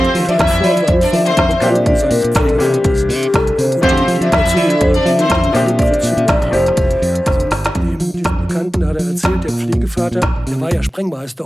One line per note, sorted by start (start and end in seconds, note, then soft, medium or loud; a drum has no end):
0.00 1.59 E3 medium
0.00 1.58 F3 medium
0.00 1.58 A3 medium
0.00 0.10 C4 loud
0.00 1.59 C4 medium
0.00 1.59 G4 medium
0.00 0.10 C5 loud
0.00 0.26 F5 loud
0.04 closed hi-hat soft
0.15 0.24 F3 loud
0.15 open hi-hat medium
0.28 0.36 F3 medium
0.28 0.37 D4 medium
0.28 0.37 D5 medium
0.28 0.65 E5 loud
0.28 closed hi-hat soft
0.39 0.49 F2 loud
0.39 0.86 E4 medium
0.39 0.86 E5 loud
0.39 kick loud
0.39 snare loud
0.39 closed hi-hat medium
0.53 0.60 F2 medium
0.53 closed hi-hat soft
0.64 0.81 F3 loud
0.64 0.89 D5 loud
0.64 open hi-hat medium
0.77 closed hi-hat soft
0.88 1.06 F2 loud
0.88 1.00 C5 loud
0.88 kick loud
0.88 closed hi-hat medium
1.01 1.11 D4 medium
1.01 1.11 D5 medium
1.01 closed hi-hat soft
1.13 1.30 F3 medium
1.13 1.64 E5 loud
1.13 open hi-hat medium
1.26 1.60 C4 medium
1.26 1.60 C5 loud
1.26 closed hi-hat medium
1.37 1.55 F2 medium
1.37 kick loud
1.37 snare loud
1.37 closed hi-hat medium
1.51 closed hi-hat soft
1.61 1.96 A#2 loud
1.61 2.58 F3 medium
1.61 2.57 A#3 medium
1.61 2.58 C4 medium
1.61 2.59 D4 medium
1.61 2.59 G4 medium
1.61 1.74 D5 medium
1.61 open hi-hat medium
1.75 closed hi-hat soft
1.86 2.10 D5 loud
1.86 kick loud
1.86 closed hi-hat medium
2.01 closed hi-hat soft
2.11 2.20 A#2 loud
2.11 2.37 A#4 loud
2.11 open hi-hat medium
2.24 2.32 A#2 medium
2.24 closed hi-hat soft
2.35 2.45 A#1 loud
2.35 2.61 A4 medium
2.35 kick loud
2.35 snare loud
2.35 closed hi-hat medium
2.49 2.57 A#1 loud
2.49 closed hi-hat soft
2.58 2.77 C3 loud
2.58 3.79 E3 medium
2.58 3.80 A#3 medium
2.58 3.80 C4 medium
2.58 3.81 D4 soft
2.58 3.36 G4 loud
2.58 3.81 G4 medium
2.58 open hi-hat medium
2.74 closed hi-hat soft
2.84 3.10 C2 loud
2.84 kick loud
2.84 closed hi-hat medium
2.98 closed hi-hat soft
3.09 3.26 C3 loud
3.09 open hi-hat medium
3.23 closed hi-hat medium
3.34 3.51 C2 loud
3.34 3.60 A4 medium
3.34 kick loud
3.34 snare loud
3.34 closed hi-hat medium
3.47 closed hi-hat soft
3.58 3.75 C3 loud
3.58 3.84 C5 medium
3.58 open hi-hat medium
3.72 closed hi-hat soft
3.82 4.00 F2 loud
3.82 5.52 E3 medium
3.82 5.51 F3 medium
3.82 5.51 A3 medium
3.82 4.02 C4 loud
3.82 5.51 C4 medium
3.82 3.90 F#4 medium
3.82 4.03 C5 loud
3.82 4.19 F5 loud
3.82 kick loud
3.82 closed hi-hat medium
3.91 5.55 G4 medium
3.97 closed hi-hat soft
4.08 4.17 F3 loud
4.08 open hi-hat medium
4.21 4.28 F3 loud
4.21 4.30 D4 medium
4.21 4.30 D5 medium
4.21 4.58 E5 loud
4.21 closed hi-hat soft
4.31 4.42 F2 loud
4.31 4.78 E4 medium
4.31 4.78 E5 loud
4.31 kick loud
4.31 snare loud
4.31 closed hi-hat medium
4.45 4.53 F2 loud
4.45 closed hi-hat soft
4.56 4.73 F3 loud
4.56 4.82 D5 medium
4.56 open hi-hat medium
4.70 closed hi-hat medium
4.81 4.98 F2 loud
4.81 5.07 C5 medium
4.81 kick loud
4.81 closed hi-hat medium
4.94 5.03 D4 medium
4.94 5.03 D5 loud
4.94 closed hi-hat soft
5.06 5.23 F3 loud
5.06 5.51 E5 loud
5.06 open hi-hat medium
5.19 5.52 C4 medium
5.19 5.52 C5 medium
5.19 closed hi-hat soft
5.30 5.47 F2 medium
5.30 kick loud
5.30 snare loud
5.30 closed hi-hat medium
5.44 closed hi-hat soft
5.53 5.88 A#2 medium
5.53 6.49 F3 medium
5.53 6.50 A#3 medium
5.53 6.51 C4 medium
5.53 6.51 D4 medium
5.53 6.52 G4 medium
5.53 5.74 E5 medium
5.53 open hi-hat medium
5.68 closed hi-hat soft
5.75 5.80 E5 medium
5.75 closed hi-hat medium
5.79 6.02 D5 loud
5.79 kick loud
5.94 closed hi-hat soft
6.03 6.13 A#2 medium
6.03 6.30 E5 medium
6.03 open hi-hat medium
6.17 6.25 A#2 medium
6.17 closed hi-hat soft
6.28 6.38 A#1 loud
6.28 6.54 D5 medium
6.28 kick loud
6.28 snare loud
6.28 closed hi-hat medium
6.42 6.49 A#1 loud
6.42 closed hi-hat soft
6.51 6.70 F1 loud
6.51 7.72 F3 medium
6.51 7.73 A3 medium
6.51 7.73 C4 medium
6.51 7.74 E4 soft
6.51 7.74 G4 medium
6.51 7.48 C5 medium
6.51 open hi-hat medium
6.66 snare soft
6.66 closed hi-hat soft
6.77 6.95 F1 medium
6.77 kick loud
6.77 closed hi-hat medium
6.91 closed hi-hat soft
7.02 7.19 F2 loud
7.02 open hi-hat medium
7.15 closed hi-hat soft
7.26 7.44 F1 medium
7.26 kick loud
7.26 snare medium
7.26 closed hi-hat medium
7.40 closed hi-hat soft
7.51 7.68 G1 loud
7.51 snare loud
7.51 open hi-hat medium
7.65 snare loud
7.65 closed hi-hat soft
7.75 7.93 F2 medium
7.75 kick medium
7.75 closed hi-hat medium
8.00 8.10 F3 medium
8.00 open hi-hat medium
8.14 8.22 F3 medium
8.24 8.35 F2 medium
8.24 kick loud
8.24 snare loud
8.24 closed hi-hat medium
8.38 8.46 F2 medium
8.49 8.67 F3 medium
8.49 open hi-hat medium
8.74 8.91 F2 medium
8.74 kick loud
8.74 closed hi-hat medium
8.99 9.16 F3 medium
8.99 open hi-hat medium
9.23 9.41 F2 medium
9.23 kick medium
9.23 snare loud
9.23 closed hi-hat medium
9.48 9.82 A#2 medium
9.48 open hi-hat medium
9.72 kick loud
9.72 closed hi-hat medium
9.97 10.07 A#2 medium
9.97 open hi-hat medium
10.11 10.19 A#2 medium
10.22 10.32 A#1 loud
10.22 kick loud
10.22 snare loud
10.22 closed hi-hat medium
10.36 10.44 A#1 medium
10.47 10.64 C3 medium
10.47 open hi-hat medium
10.71 10.89 C2 medium
10.71 kick loud
10.71 closed hi-hat medium